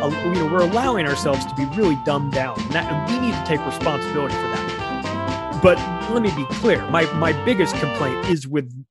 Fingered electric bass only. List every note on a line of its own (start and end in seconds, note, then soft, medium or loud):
0.00 0.20 G1 medium
0.35 0.67 G1 medium
0.73 0.83 F2 medium
0.84 1.05 A#1 medium
1.10 1.41 F2 medium
1.47 1.78 A#1 medium
1.83 2.15 A#1 medium
2.20 2.41 A#2 medium
2.57 2.78 F#1 loud
2.82 3.03 F1 loud
3.18 3.50 F2 medium
3.56 3.94 E1 loud
3.94 4.14 F1 medium
4.30 4.61 F1 medium
4.66 4.77 A#1 medium
4.79 5.00 C2 loud
5.03 5.35 G2 medium
5.41 5.72 C2 medium
5.77 6.09 C2 loud
6.14 6.35 C3 medium
6.49 6.71 C2 loud
6.75 6.96 G1 loud
7.14 7.45 G2 medium
7.50 7.88 E1 medium
7.88 8.08 G1 medium
8.23 8.33 G1 medium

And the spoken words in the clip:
you know we're allowing ourselves to be really dumbed down and that and we need to take responsibility for that. But let me be clear my my biggest complaint is with